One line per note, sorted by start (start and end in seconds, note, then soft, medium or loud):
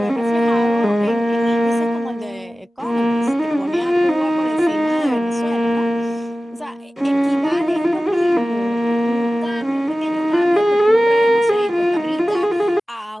0.00 0.10 G#3 medium
0.09 0.17 C#4 medium
0.15 0.85 A#3 loud
0.84 1.09 G#3 medium
1.07 2.41 A#3 medium
2.83 3.29 A#3 medium
3.27 3.40 C#4 medium
3.39 3.51 D#4 medium
3.50 3.68 C#4 medium
3.67 3.75 D#4 medium
3.73 3.84 F4 medium
3.85 4.10 F4 loud
4.09 4.59 D#4 loud
4.60 4.68 F4 medium
4.67 5.14 D#4 loud
5.12 6.72 A#3 medium
6.99 7.45 C#4 medium
7.44 7.53 D#4 medium
7.52 7.62 F4 medium
7.60 7.69 D#4 medium
7.68 7.78 F4 medium
7.76 7.86 D#4 medium
7.84 7.94 F4 medium
7.92 8.09 D#4 medium
8.07 8.14 G#4 medium
8.13 8.38 F4 medium
8.37 9.64 A#3 medium
9.65 9.89 C#4 medium
9.88 10.35 D#4 medium
10.33 10.57 F4 loud
10.56 10.81 G#4 loud
10.79 11.50 A#4 loud
11.49 11.72 G#4 medium
11.72 11.98 F4 medium
11.96 12.20 D#4 medium
12.19 12.29 F4 medium
12.27 12.36 G#4 medium
12.35 12.44 F4 medium
12.43 12.53 G#4 medium
12.51 12.61 F4 medium
12.59 12.69 G#4 medium
12.67 12.78 F4 medium
12.77 12.80 G#4 medium